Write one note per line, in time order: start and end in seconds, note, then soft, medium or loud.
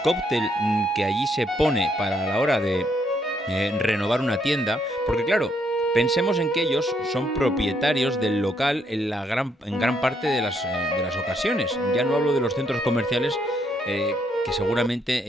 0.06 0.20 F#5 medium
0.23 0.37 G#5 medium
0.36 0.51 A#5 medium
0.52 1.14 G#5 medium
1.48 1.63 F#5 medium
1.64 1.80 E5 medium
1.80 1.96 G#5 medium
1.95 2.11 F#5 medium
2.11 2.27 E5 medium
2.27 2.43 D#5 medium
2.43 2.76 C#5 medium
2.74 3.08 B4 medium
3.06 3.23 C#5 medium
3.24 3.41 D#5 medium
3.40 3.73 E5 medium
3.73 3.90 C#5 medium
3.90 4.07 D#5 medium
4.05 4.23 E5 medium
4.23 4.40 C#5 medium
4.40 4.75 D#5 medium
4.75 4.92 C#5 medium
4.91 5.09 B4 medium
5.08 5.43 A#4 medium
5.44 6.49 A#4 medium
6.51 6.87 B4 medium
6.88 7.23 F#4 medium
7.22 7.40 D#4 soft
7.39 7.57 C#4 soft
7.57 8.61 B3 medium
9.72 9.90 B3 medium
9.90 10.08 E5 medium
10.06 10.24 F#5 medium
10.25 10.42 G#5 medium
10.40 10.57 F#5 medium
10.58 10.74 E5 medium
10.74 10.90 D#5 medium
10.91 11.07 C#5 medium
11.08 11.23 D#5 medium
11.26 11.40 E5 medium
11.40 11.55 D#5 medium
11.56 11.71 C#5 medium
11.71 12.02 B3 medium
11.71 12.04 B4 medium
12.05 12.37 A#4 medium
12.37 12.53 B4 medium
12.53 12.69 C#5 medium
12.68 12.84 D#5 medium
12.85 13.01 C#5 medium
13.00 13.17 B4 medium
13.18 13.34 A#4 medium
13.32 13.49 G#4 medium
13.47 13.54 B4 medium
13.65 13.81 C#5 medium
13.80 13.97 D#5 medium
13.97 14.13 C#5 medium
14.12 14.29 B4 medium
14.30 14.46 A#4 medium
14.47 14.54 G#4 medium
14.61 14.78 A#4 medium
14.79 14.86 B4 medium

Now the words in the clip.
cóctel mm, que allí se pone para la hora de eh, renovar una tienda, porque claro, pensemos en que ellos son propietarios del local en, gran, parte de las, eh, de las, ocasiones. Ya no hablo de los centros comerciales. Eh, que seguramente